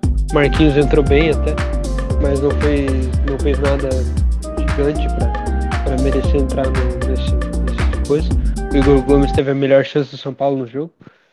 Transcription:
0.03 0.38 G1 loud
0.03 2.08 C3 medium
0.03 4.13 G3 medium
0.03 2.08 A3 medium
0.03 2.08 F4 medium
0.03 kick loud
0.03 shaker medium
0.18 shaker medium
0.29 0.83 G5 loud
0.29 shaker loud
0.43 0.75 G1 loud
0.43 shaker medium
0.55 kick loud
0.55 clap medium
0.55 shaker medium
0.69 shaker medium
0.81 1.25 G1 loud
0.81 1.35 F5 loud
0.81 shaker medium
0.95 shaker medium
1.06 kick loud
1.06 shaker medium
1.21 cross-stick loud
1.32 1.55 C2 medium
1.32 1.87 D5 loud
1.32 shaker loud
1.47 shaker medium
1.58 kick loud
1.58 clap medium
1.58 shaker medium
1.73 1.83 G1 medium
1.73 shaker medium
1.84 2.06 G1 medium
1.84 2.11 C5 medium
1.84 open hi-hat medium
1.84 shaker medium
1.98 cross-stick loud
1.98 shaker medium
2.10 2.44 D2 loud
2.10 4.15 D3 medium
2.10 4.15 C4 medium
2.10 4.15 E4 loud
2.10 2.39 C5 loud
2.10 kick loud
2.10 shaker medium
2.25 shaker medium
2.36 2.88 D5 medium
2.36 shaker loud
2.50 2.82 D2 loud
2.50 cross-stick loud
2.50 shaker medium
2.62 kick loud
2.62 clap medium
2.62 shaker medium
2.76 shaker soft
2.88 3.22 D2 loud
2.88 cross-stick loud
2.88 shaker medium
3.02 shaker medium
3.13 kick loud
3.13 shaker medium
3.28 cross-stick loud
3.39 3.84 C2 medium
3.39 shaker medium
3.54 cross-stick medium
3.54 shaker medium
3.65 kick loud
3.65 clap medium
3.65 shaker medium
3.79 cross-stick loud
3.79 shaker medium
3.91 4.19 D2 medium
3.91 open hi-hat medium
3.91 shaker loud
4.05 shaker medium
4.17 4.51 A#1 loud
4.17 8.27 C3 medium
4.17 6.22 G#3 medium
4.17 8.27 A#3 medium
4.17 6.22 D#4 loud
4.17 kick loud
4.17 shaker medium
4.32 shaker soft
4.43 4.97 D#5 loud
4.43 shaker loud
4.57 4.89 A#1 loud
4.57 shaker medium
4.69 kick loud
4.69 clap medium
4.69 shaker medium
4.83 shaker soft
4.95 5.39 A#1 loud
4.95 5.23 F5 loud
4.95 shaker medium
5.09 shaker medium
5.20 5.48 G#5 loud
5.20 kick loud
5.20 shaker medium
5.35 cross-stick loud
5.46 5.69 C2 medium
5.46 5.74 G5 loud
5.46 shaker medium
5.61 shaker medium
5.72 5.98 F5 loud
5.72 kick loud
5.72 clap medium
5.72 shaker medium
5.86 5.96 A#1 medium
5.86 shaker medium
5.98 6.20 A#1 loud
5.98 6.26 D5 loud
5.98 open hi-hat medium
5.98 shaker medium
6.12 cross-stick loud
6.12 shaker medium
6.24 6.58 C2 loud
6.24 8.29 F3 medium
6.24 8.29 D4 loud
6.24 7.04 C5 loud
6.24 kick loud
6.24 shaker medium
6.39 shaker medium
6.50 shaker loud
6.64 6.96 C2 medium
6.64 cross-stick loud
6.64 shaker medium
6.75 kick loud
6.75 clap medium
6.75 shaker medium
6.90 shaker soft
7.01 7.36 C2 loud
7.01 8.05 D5 loud
7.01 cross-stick loud
7.01 shaker medium
7.16 shaker medium
7.27 kick loud
7.27 shaker medium
7.41 cross-stick loud
7.41 shaker soft
7.53 7.75 A#1 medium
7.53 shaker medium
7.68 cross-stick medium
7.68 shaker medium
7.79 7.91 C2 loud
7.79 kick loud
7.79 clap loud
7.79 shaker medium
7.93 8.03 C2 loud
7.93 cross-stick medium
7.93 shaker medium
8.05 open hi-hat medium
8.05 shaker loud
8.19 8.29 A#1 medium
8.19 shaker medium
8.31 8.65 G1 loud
8.31 9.39 C3 medium
8.31 9.39 G3 medium
8.31 9.39 A3 medium
8.31 9.39 F4 medium
8.31 kick loud
8.31 low conga medium
8.31 shaker medium
8.45 high conga medium
8.45 shaker medium
8.56 9.05 G5 loud
8.56 high conga medium
8.56 shaker loud
8.71 9.03 G1 loud
8.71 shaker medium
8.82 kick loud
8.82 clap medium
8.82 shaker medium
8.97 shaker soft
9.09 9.39 G1 loud
9.09 9.39 G5 loud
9.09 shaker medium
9.23 shaker medium
9.34 kick loud
9.34 low conga medium
9.34 shaker medium

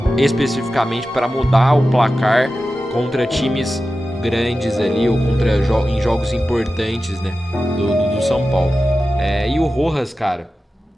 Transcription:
0.02 1.41 A#2 medium
0.02 1.70 F3 soft
0.02 1.71 G3 soft
0.02 1.70 A#3 soft
0.02 3.33 A#4 medium
0.02 1.72 C#5 soft
0.02 1.69 F5 medium
0.02 1.68 G5 medium
0.02 1.69 C#6 medium
0.08 1.71 G4 soft
1.43 2.23 C3 medium
1.71 3.37 E3 soft
1.71 3.33 G#3 soft
1.71 3.38 A#3 soft
1.71 3.36 C4 soft
1.71 3.38 G4 soft
1.71 3.36 E5 medium
1.71 3.36 G5 medium
1.71 3.36 C6 medium
2.55 2.94 G#4 soft
2.75 3.11 A#4 soft
2.95 3.21 C5 soft
3.16 3.45 E5 medium
3.31 4.98 F2 medium
3.31 6.66 D#3 medium
3.31 6.67 G#3 soft
3.37 6.69 C4 soft
3.37 4.76 D#4 soft
3.37 6.66 F5 medium
3.37 6.66 G5 medium
3.37 9.95 D#6 medium
3.43 6.72 G4 medium
4.56 4.79 C5 medium
4.76 6.69 A#3 soft
4.76 6.69 D#4 soft
4.76 6.69 F4 soft
4.76 6.70 G#4 soft
4.83 5.31 A#4 medium
5.02 6.38 C2 medium
5.38 5.61 B4 medium
5.67 6.42 C5 medium
6.41 6.66 E2 medium
6.67 8.30 F2 medium
6.71 9.95 F#4 medium
6.71 9.95 A4 medium
6.71 9.95 F5 medium
7.53 9.95 C3 soft
7.53 9.95 F3 medium
7.53 9.95 A3 soft
7.53 9.95 D#4 medium
7.53 9.95 F#4 medium
7.88 8.11 D#5 medium
8.16 8.63 C#5 medium
8.33 9.95 C2 medium
8.73 8.94 D#5 medium
9.00 9.73 F5 medium

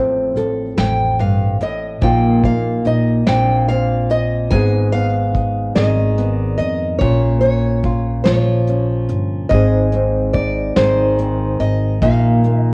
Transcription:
0.00 0.32 A1 medium
0.00 0.77 A2 medium
0.00 1.22 F3 medium
0.00 1.97 C4 medium
0.00 0.36 A4 medium
0.36 0.75 A1 medium
0.36 1.98 A4 medium
0.36 closed hi-hat medium
0.77 1.98 A1 medium
0.77 1.19 F2 medium
0.77 1.18 G5 medium
0.77 snare medium
0.77 closed hi-hat medium
1.19 1.60 G2 medium
1.19 1.60 F5 medium
1.19 closed hi-hat soft
1.61 2.02 A2 medium
1.61 2.02 D#5 medium
1.61 closed hi-hat soft
2.02 2.81 A#1 medium
2.02 3.26 A#2 medium
2.02 2.44 A#3 medium
2.02 2.85 D#4 medium
2.02 3.23 F4 medium
2.02 2.43 G5 medium
2.02 kick loud
2.02 closed hi-hat medium
2.44 3.22 A#3 medium
2.44 2.85 F5 medium
2.44 kick medium
2.44 closed hi-hat medium
2.85 3.25 A#1 medium
2.85 3.22 D#4 medium
2.85 3.26 D#5 medium
2.85 closed hi-hat medium
3.27 4.48 A#1 medium
3.27 4.52 A#2 medium
3.27 3.69 C4 medium
3.27 4.11 D4 medium
3.27 4.48 F4 medium
3.27 3.67 G5 medium
3.27 snare medium
3.27 closed hi-hat medium
3.68 4.48 C4 medium
3.68 4.09 F5 medium
3.68 closed hi-hat soft
4.10 4.51 D#5 medium
4.10 closed hi-hat medium
4.50 5.72 G#1 loud
4.50 6.97 G#2 medium
4.50 4.93 B3 medium
4.50 5.34 D#4 medium
4.50 4.90 G#5 loud
4.50 kick medium
4.50 closed hi-hat medium
4.54 5.76 G#4 medium
4.92 6.17 B3 medium
4.92 5.75 F5 medium
4.92 closed hi-hat soft
5.35 6.97 D#4 medium
5.35 kick medium
5.35 closed hi-hat soft
5.75 6.55 G#1 loud
5.75 7.01 D#3 medium
5.75 6.97 G#4 medium
5.75 6.34 D#5 medium
5.75 snare medium
5.75 closed hi-hat medium
6.18 6.96 B3 medium
6.18 closed hi-hat soft
6.34 6.56 D5 medium
6.58 6.99 F2 medium
6.58 6.98 D#5 medium
6.58 closed hi-hat soft
6.99 8.22 A#1 loud
6.99 9.52 A#2 medium
6.99 7.42 C#4 medium
6.99 7.39 C#5 medium
6.99 kick medium
6.99 closed hi-hat medium
7.03 7.84 F4 medium
7.41 8.68 C#4 medium
7.41 8.23 C#5 medium
7.41 closed hi-hat soft
7.83 8.27 F4 medium
7.83 kick medium
7.83 closed hi-hat medium
8.24 9.06 A#1 loud
8.24 9.47 F3 medium
8.24 9.15 C#5 medium
8.24 snare medium
8.24 closed hi-hat medium
8.28 9.47 F4 medium
8.67 9.47 C#4 medium
8.67 closed hi-hat soft
9.09 9.49 G1 medium
9.09 closed hi-hat medium
9.49 10.73 G#1 loud
9.49 11.98 G#2 medium
9.49 9.93 C4 medium
9.49 10.33 D#5 medium
9.49 kick medium
9.49 closed hi-hat medium
9.53 10.34 D#4 medium
9.53 10.76 G#4 medium
9.92 11.18 C4 medium
9.92 closed hi-hat medium
10.33 11.98 D#4 medium
10.33 10.76 D5 medium
10.33 kick medium
10.33 closed hi-hat medium
10.76 11.56 G#1 loud
10.76 12.73 D#3 medium
10.76 11.98 G#4 medium
10.76 11.60 C5 medium
10.76 snare medium
10.76 closed hi-hat medium
11.18 11.98 C4 medium
11.18 closed hi-hat soft
11.60 12.00 G#1 medium
11.60 11.99 D#5 medium
11.60 closed hi-hat soft
12.02 12.73 A#1 loud
12.02 12.73 A#2 medium
12.02 12.44 A#3 medium
12.02 12.73 D#4 medium
12.02 12.73 F4 medium
12.02 12.60 F5 medium
12.02 kick medium
12.02 closed hi-hat medium
12.44 12.73 A#3 medium
12.44 closed hi-hat soft
12.60 12.73 D#5 medium

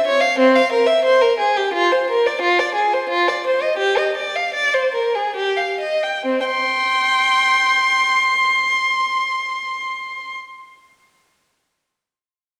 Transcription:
0.07 0.22 C#5 medium
0.21 0.38 F5 medium
0.39 0.55 C4 medium
0.55 0.71 F5 medium
0.72 0.88 A#4 medium
0.87 1.03 E5 medium
1.05 1.20 C5 medium
1.22 1.38 A#4 medium
1.39 1.55 G#4 medium
1.57 1.74 G4 medium
1.73 1.91 F4 medium
1.92 2.09 C5 medium
2.10 2.26 A#4 medium
2.27 2.44 D5 medium
2.41 2.59 F4 medium
2.59 2.77 D5 medium
2.74 2.93 G#4 medium
2.94 3.11 C5 medium
3.09 3.27 F4 medium
3.28 3.46 D5 medium
3.46 3.64 C5 medium
3.62 3.81 D#5 soft
3.77 3.97 G4 medium
3.98 4.17 D#5 medium
4.17 4.36 D5 soft
4.36 4.56 F5 soft
4.54 4.74 D5 medium
4.74 4.95 C5 medium
4.94 5.14 A#4 soft
5.15 5.36 G#4 soft
5.36 5.57 G4 medium
5.57 5.80 F5 soft
5.80 6.03 D#5 soft
6.03 6.25 G5 soft
6.25 6.46 C4 medium
6.44 8.12 G5 medium
6.44 10.35 C6 medium

